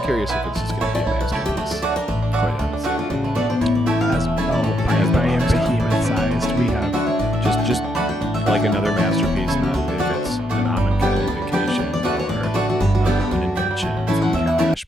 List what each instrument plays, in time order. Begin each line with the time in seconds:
Already playing: five-string banjo G#3 B3, steel-string acoustic guitar C#5
0.04 upright bass B1, five-string banjo E4
0.18 five-string banjo G#3
0.29 mandolin B3 E4 B4 G#5, five-string banjo E4
0.44 five-string banjo G#3
0.55 upright bass A1, five-string banjo A3, steel-string acoustic guitar A5
0.69 five-string banjo E4, steel-string acoustic guitar G5
0.81 upright bass A1, mandolin A3 E4 C#5 A5, five-string banjo C#4, steel-string acoustic guitar E5
0.95 five-string banjo A3, steel-string acoustic guitar D5
1.06 upright bass B1, five-string banjo E4, steel-string acoustic guitar C#5
1.20 five-string banjo A3, steel-string acoustic guitar B4
1.31 upright bass C#2, mandolin A3 E4 C#5 A5, five-string banjo G4, steel-string acoustic guitar A4
1.46 five-string banjo A3, steel-string acoustic guitar G4
1.57 upright bass D2, five-string banjo A3, steel-string acoustic guitar F#4
1.71 five-string banjo D4, steel-string acoustic guitar A4
1.82 mandolin A3 F#4 D5 F#5, five-string banjo D4, steel-string acoustic guitar C#5
1.96 five-string banjo D4, steel-string acoustic guitar A#4
2.08 upright bass A1, five-string banjo A3, steel-string acoustic guitar B4
2.22 five-string banjo D4
2.33 mandolin A3 F#4 D5 F#5, five-string banjo D4
2.48 five-string banjo D3
2.59 upright bass D2, steel-string acoustic guitar D3, five-string banjo A3
2.73 five-string banjo D4
2.84 steel-string acoustic guitar D3 A3 D4 F#4, mandolin A3 F#4 D5 F#5, five-string banjo A3
2.98 five-string banjo D4, steel-string acoustic guitar D4 F4 F#4
3.10 upright bass A1, steel-string acoustic guitar C#3 F#4, five-string banjo D4
3.24 five-string banjo A3, steel-string acoustic guitar B4
3.35 steel-string acoustic guitar B2 D5, mandolin A3 F#4 D5 F#5, five-string banjo D4
3.50 five-string banjo D4, steel-string acoustic guitar C5
3.61 upright bass A1, steel-string acoustic guitar A2 C#5, five-string banjo E4
3.75 steel-string acoustic guitar D5
3.86 steel-string acoustic guitar E3 A3 C#4 E4 E5, mandolin A3 E4 C#5 A5, five-string banjo G4
4.01 five-string banjo E4, steel-string acoustic guitar F5
4.12 upright bass E1, steel-string acoustic guitar E2 E5, five-string banjo C#4
4.26 five-string banjo A3
4.37 steel-string acoustic guitar E3 A3 C#4 E4, mandolin A3 E4 C#5 A5, five-string banjo E4
4.51 five-string banjo C#4, steel-string acoustic guitar C#4 E4 D5
4.62 upright bass A1, steel-string acoustic guitar A2 C#5, five-string banjo A3
4.78 five-string banjo C#4, steel-string acoustic guitar A4
4.88 steel-string acoustic guitar E3 A3 C#4 E4 G4, mandolin A3 E4 C#5 A5, five-string banjo G4
5.03 five-string banjo E4, steel-string acoustic guitar B4
5.14 upright bass E1, steel-string acoustic guitar E2 C#5, five-string banjo C#4
5.28 five-string banjo A3, steel-string acoustic guitar D5
5.39 steel-string acoustic guitar E3 A3 C#4 E4 E5, mandolin A3 E4 C#5 A5, five-string banjo C#4
5.53 steel-string acoustic guitar C#4 E4 F5, five-string banjo E4
5.65 upright bass A1, steel-string acoustic guitar A2 E5, five-string banjo A3
5.80 five-string banjo E4, steel-string acoustic guitar D5
5.90 steel-string acoustic guitar E3 A3 C#4 E4 C#5, mandolin A3 E4 C#5 A5, five-string banjo A3
6.04 steel-string acoustic guitar C#4 E4 B4, five-string banjo G4
6.16 upright bass E1, steel-string acoustic guitar E2 C#5, five-string banjo C#4
6.31 five-string banjo A3, steel-string acoustic guitar B4
6.41 steel-string acoustic guitar E3 A3 C#4 E4 A4, mandolin A3 E4 C#5 A5, five-string banjo E4
6.57 five-string banjo C#4, steel-string acoustic guitar G4
6.68 upright bass D2, steel-string acoustic guitar D3 F#4, five-string banjo D4
6.82 steel-string acoustic guitar D4, five-string banjo D4
6.92 steel-string acoustic guitar D3 A3 D4 F#4 E5, five-string banjo D3, mandolin A3 F#4 D5 F#5
7.07 five-string banjo D4, steel-string acoustic guitar C#5
7.19 upright bass A1, steel-string acoustic guitar A2 D5, five-string banjo D4
7.33 five-string banjo D4, steel-string acoustic guitar E5
7.43 steel-string acoustic guitar D3 A3 D4 F#4 F#5, mandolin A3 F#4 D5 F#5, five-string banjo A3
7.58 five-string banjo D4, steel-string acoustic guitar G5
7.70 upright bass D2, steel-string acoustic guitar D3 F#5, five-string banjo A3
7.84 five-string banjo D4, steel-string acoustic guitar G5
7.95 steel-string acoustic guitar D3 A3 D4 F#4 B5, mandolin A3 F#4 D5 F#5, five-string banjo D4
8.09 five-string banjo D4, steel-string acoustic guitar D4 F#4 G5
8.21 upright bass A1, steel-string acoustic guitar A2 F#5, five-string banjo D4
8.34 five-string banjo A3, steel-string acoustic guitar E5
8.46 steel-string acoustic guitar D3 A3 D4 F#4 F#5, mandolin A3 F#4 D5 F#5, five-string banjo D4
8.54 steel-string acoustic guitar G5
8.61 five-string banjo D4, steel-string acoustic guitar F#5
8.71 upright bass A1, steel-string acoustic guitar A2 E5, five-string banjo E4
8.85 five-string banjo A3, steel-string acoustic guitar D5
8.97 steel-string acoustic guitar E3 A3 C#4 E4 C#5, mandolin A3 E4 C#5 A5, five-string banjo G4
9.11 five-string banjo E4, steel-string acoustic guitar B4
9.23 upright bass E1, steel-string acoustic guitar B2 C#5, five-string banjo C#4
9.36 five-string banjo A3, steel-string acoustic guitar B4
9.47 steel-string acoustic guitar C#3 A4, mandolin A3 E4 C#5 A5, five-string banjo E4
9.62 five-string banjo C#4, steel-string acoustic guitar G4
9.74 upright bass D2, steel-string acoustic guitar D3 F#4, five-string banjo A3
9.88 five-string banjo D4, steel-string acoustic guitar A4
9.98 steel-string acoustic guitar D3 A3 D4 F#4 D5, mandolin A3 F#4 D5 F#5, five-string banjo A3
10.14 five-string banjo D4, steel-string acoustic guitar C5
10.25 upright bass A1, steel-string acoustic guitar B2 C#5, five-string banjo D4
10.39 five-string banjo A3
10.49 steel-string acoustic guitar A2, mandolin A3 F#4 D5 F#5, five-string banjo D4
10.65 five-string banjo D4
10.77 upright bass G1, steel-string acoustic guitar G2, five-string banjo G3
10.91 five-string banjo B3
11.01 steel-string acoustic guitar D3 G3 B3 G4, mandolin B3 G4 D5 G5, five-string banjo D4
11.16 five-string banjo G3, steel-string acoustic guitar C#5
11.27 upright bass D2, steel-string acoustic guitar D3 D5, five-string banjo B3
11.42 five-string banjo D4, steel-string acoustic guitar G4
11.52 steel-string acoustic guitar D3 G3 B3 G4 B4, mandolin B3 G4 D5 G5, five-string banjo G4
11.66 five-string banjo G3, steel-string acoustic guitar B3 G4 D5
11.78 upright bass D2, steel-string acoustic guitar D3 C#5, five-string banjo D4
11.93 five-string banjo D4, steel-string acoustic guitar D5
12.03 steel-string acoustic guitar D3 A3 D4 F#4 B4, mandolin A3 F#4 D5 F#5, five-string banjo A3
12.17 five-string banjo D4, steel-string acoustic guitar D4 F#4 C#5
12.29 upright bass A1, steel-string acoustic guitar A2 D5, five-string banjo D4
12.43 five-string banjo A3, steel-string acoustic guitar B4
12.54 steel-string acoustic guitar D3 A3 D4 F#4 A4, mandolin A3 F#4 D5 F#5, five-string banjo D4
12.69 five-string banjo D4, steel-string acoustic guitar F#4
12.80 upright bass G1, steel-string acoustic guitar G2 G4, five-string banjo B3
12.95 five-string banjo D4, steel-string acoustic guitar F#4
13.05 steel-string acoustic guitar D3 G3 B3 G4 A4, mandolin B3 G4 D5 G5, five-string banjo B3
13.19 five-string banjo D3, steel-string acoustic guitar B3 G4
13.31 upright bass D2, steel-string acoustic guitar F#2 F#4, five-string banjo D4
13.56 steel-string acoustic guitar G2, mandolin B3 G4 D5 G5, five-string banjo D4
13.71 five-string banjo G3
13.82 upright bass A1, steel-string acoustic guitar A2, five-string banjo A3
13.97 five-string banjo C#4
14.07 steel-string acoustic guitar E3 A3 C#4 E4, mandolin A3 E4 C#5 A5, five-string banjo E4
14.22 five-string banjo A3, steel-string acoustic guitar F#5
14.33 steel-string acoustic guitar E2 E5, upright bass E2, five-string banjo C#4
14.47 five-string banjo E4, steel-string acoustic guitar F#5
14.58 steel-string acoustic guitar E3 A3 C#4 E4 A5, mandolin A3 E4 C#5 A5, five-string banjo G4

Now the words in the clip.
curious if it's just going to be a masterpiece. Quite honestly, as oh by As by topper. behemoth sized, we have just just like another masterpiece. Not if it's an Amonkhet invocation or uh, an invention from the Kaladesh